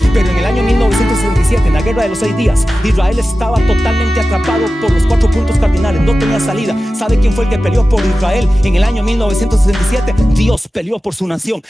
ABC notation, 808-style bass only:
X:1
M:4/4
L:1/16
Q:1/4=68
K:Glyd
V:1 name="808-style bass" clef=bass
A,,,3 A,,,2 G,,, E,,2 G,,, z2 A,,,2 A,,,3 | D,,4 z2 D,,3 D,,2 D,3 z2 | G,,,2 G,, G,,,3 G,,,4- G,,, G,,,3 B,,,2 |]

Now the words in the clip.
Pero en el año 1967, en la guerra de los seis días, Israel estaba totalmente atrapado por los cuatro puntos cardinales. No tenía salida. ¿Sabe quién fue el que peleó por Israel en el año 1967? Dios peleó por su nación.